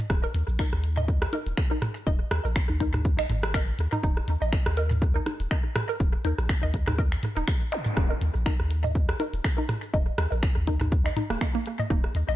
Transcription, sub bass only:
0.10 D#1
0.34 D#2
0.48 A#1
0.73 D#2
1.47 D#1
2.07 D#1
2.31 D#2
2.45 A#1
2.69 D#2
3.19 A#1
3.30 G#1
3.79 D#2
4.03 D#1
4.28 D#2
4.42 A#1
4.66 D#2
5.40 D#1
6.00 D#1
6.25 D#2
6.38 A#1
6.63 D#2
7.37 D#1
7.97 D#1
8.21 D#2
8.35 A#1
8.60 D#2
9.33 D#1
9.94 D#1
10.18 D#2
10.32 A#1
10.56 D#2
11.30 D#1
11.90 D#1
12.15 D#2
12.29 A#1

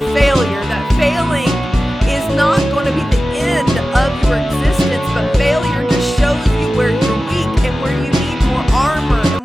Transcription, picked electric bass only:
0.07 D2
0.34 F#2
0.63 D2
0.90 B1
1.18 A1
1.46 B1
1.73 B1
2.01 A1
2.29 A1
2.56 C#2
2.84 D#2
3.12 E1
3.40 D2
3.67 E1
3.95 E1
4.23 D2
4.50 D2
4.79 F#2
5.07 A#1
5.34 B1
5.63 A1
5.92 B1
6.18 B1
6.46 A1
6.75 A1
7.02 C#2
7.31 F#1
7.57 E1
7.85 D2
8.13 E1
8.40 C#2
8.68 D2
8.96 D2
9.25 F#2

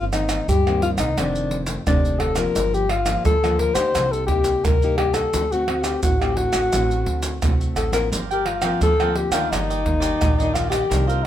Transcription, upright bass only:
Already playing: G1
0.48 G2
0.98 C2
1.17 F1
1.87 F1
2.56 G1
3.26 D2
3.76 D2
3.96 C2
4.65 C2
5.34 D2
6.04 A1
6.54 A1
6.73 A1
7.07 D2
7.43 C2
7.76 A1
8.12 G1
8.81 D2
9.31 D2
9.52 G1
10.22 A#1
10.91 C2

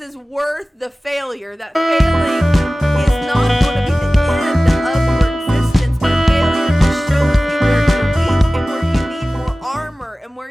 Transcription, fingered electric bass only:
2.01 E1
2.41 E2
2.81 D2
3.35 A1
3.75 G1
3.88 E1
4.01 F#1
4.15 E1
4.55 E2
4.95 B1
5.49 A1
5.75 B1
6.02 F#1
6.28 E1
6.69 E2
7.09 D2
7.62 A1
8.02 G1
8.15 E1
8.29 F#1
8.41 E1
8.82 E2
9.22 B1
9.75 A1
10.02 B1
10.28 F#1

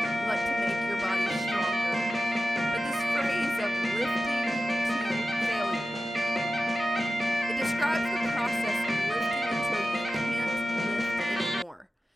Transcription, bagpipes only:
Already playing: A#2 A#3
0.04 A#4
1.09 D5
1.26 F5 G5
1.48 D#5 G5
1.73 D5
1.94 C5
2.10 F5
2.15 D5
2.32 F5
2.36 D5
2.57 A#4
2.77 C5
2.93 D#5
3.00 D5
3.18 A#4 F5
3.59 D5 F5
3.85 F5
4.01 D#5 G5
4.26 D5
4.44 C5 F5
4.69 D5
4.89 D#5
5.01 G5 A#5
5.11 F5
5.28 G5
5.32 D5
5.53 D#5
5.74 F5
6.15 D5
6.36 F5
6.53 G5
6.58 D5
6.76 D#5 F5
6.96 F5 G5
7.20 D5
7.42 C5
7.61 A#4
7.79 A#4 C5
8.05 C5
8.16 D5
8.20 C5
8.26 A#4
8.38 D5 F5
8.47 C5
8.64 D5
8.68 C5
8.85 D5 F5
9.10 D#5
9.31 F5
9.42 D#5 G5
9.52 D5
9.74 D#5
9.95 F5
10.05 C5 G5
10.16 A#4
11.19 D4
11.36 F4 G4
11.54 F4 G4

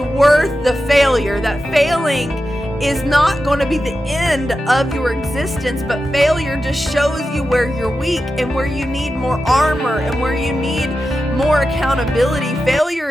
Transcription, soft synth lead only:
Already playing: C5
0.37 A#4
1.02 A4
1.68 G4
2.33 A4
2.98 C5
3.63 C5
4.28 G4
4.93 A4
5.59 G4
6.88 D5
7.18 E5
7.27 D5
7.37 C5
7.46 D5
7.54 C5
8.19 G4
9.50 A4
10.16 A#4
10.80 C5
11.45 E5
12.12 D5
12.76 C5

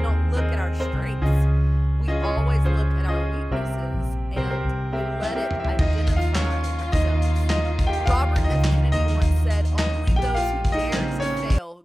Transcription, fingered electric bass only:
0.08 D#2
0.93 C2
1.22 C#2
2.37 C#2
3.51 C2
3.94 A#1
4.37 C2
4.65 C2
5.79 D#2
6.93 D#2
8.07 D#2
8.50 C#2
8.93 D#2
9.22 D#2
10.08 A#1
11.50 A#1

